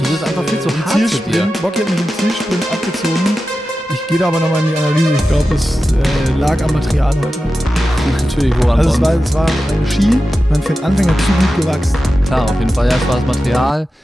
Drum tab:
CC |--------------------------------|--------------------------------|--------------------------------|x-------------------------------|
HH |x---x---x---x---x---x---x---o---|x---x---x---x---x---x---x---o---|--------------------------------|x---x---x---ox--x---x---x-x-x---|
SD |o---o---o---o---o---o---o---o---|o-o-o-o-o-o-o-o-o-o-o-o-o-o-o-o-|--------------------------------|------r---------o-r---------r---|
BD |--------------------------------|--------------------------------|--------------------------------|o-----------o-------------------|

CC |--------------------------------|--------------------------------|--------------------------------|--------------------------------|
HH |x---x-x-x---ox--x---x---x-x-x---|x---x---x---ox--x---x---x-x-x---|x---x-x-x---ox--x---x---x-x-x---|x---x---x---ox--x---x---x-x-x---|
SD |------r---------o---o---------r-|------r---------o-r---------r---|------r---------o---o---------r-|------r---------o-r---------r---|
BD |o---------------------------o---|o-----------o-------------------|o---------------------------o---|o-----------o-------------------|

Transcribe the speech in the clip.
Du bist einfach viel zu im hart zu Zielsprint, dir. Bocky hat mich im Zielsprint abgezogen. Ich gehe da aber nochmal in die Analyse. Ich glaube, das äh, lag am Material heute. natürlich, woran Also es sonst? war, es war meine Ski, waren für einen Anfänger zu gut gewachst. Klar, auf jeden Fall. Ja, es war das Material,